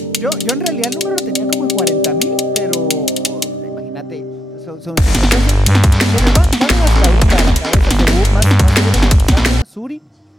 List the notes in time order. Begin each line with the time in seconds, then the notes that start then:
Already playing: C4 G4 D5 D#5
0.15 closed hi-hat
0.32 closed hi-hat
0.40 closed hi-hat
0.49 closed hi-hat
0.66 closed hi-hat
0.84 closed hi-hat
0.92 closed hi-hat
1.01 closed hi-hat
1.18 closed hi-hat
1.35 closed hi-hat
1.53 closed hi-hat
1.70 closed hi-hat
1.78 closed hi-hat
1.87 closed hi-hat
2.04 closed hi-hat
2.22 closed hi-hat
2.39 closed hi-hat
2.56 closed hi-hat
2.73 closed hi-hat
2.91 closed hi-hat
3.08 closed hi-hat
3.16 closed hi-hat
3.25 closed hi-hat
3.42 closed hi-hat
4.97 G1, kick, closed hi-hat, crash, ride
5.06 snare
5.15 G1, snare, closed hi-hat, ride
5.23 snare
5.32 snare, closed hi-hat, ride
5.41 snare
5.49 closed hi-hat, ride
5.66 G2, closed hi-hat, ride
5.75 snare, ride
5.84 kick, closed hi-hat, ride
5.92 snare, closed hi-hat
6.01 snare, closed hi-hat, ride
6.10 snare
6.18 G1, snare, closed hi-hat, ride
6.27 snare
6.35 kick, closed hi-hat, ride
6.44 closed hi-hat
6.53 snare, closed hi-hat, ride
6.61 snare
6.70 A1, snare, closed hi-hat, open hi-hat
6.78 snare
6.87 snare, closed hi-hat, ride
6.96 snare
7.04 snare, closed hi-hat, ride
7.22 F1, kick, closed hi-hat, ride
7.30 snare, closed hi-hat
7.39 snare, closed hi-hat, ride
7.47 kick, snare
7.56 closed hi-hat, ride
7.65 snare
7.73 G1, kick, closed hi-hat, ride
7.82 snare
7.91 G1, snare, closed hi-hat, ride
7.99 snare
8.08 snare, closed hi-hat, ride
8.16 snare
8.25 closed hi-hat, ride
8.42 G2, closed hi-hat, ride
8.51 snare, ride
8.59 kick, closed hi-hat, ride
8.68 snare, closed hi-hat
8.77 snare, closed hi-hat, ride
8.85 snare
8.94 G1, snare, closed hi-hat, ride
9.03 snare
9.11 kick, closed hi-hat, ride
9.20 closed hi-hat
9.28 A#1, kick, snare, closed hi-hat, ride
9.37 snare
9.46 snare, closed hi-hat, open hi-hat
9.54 snare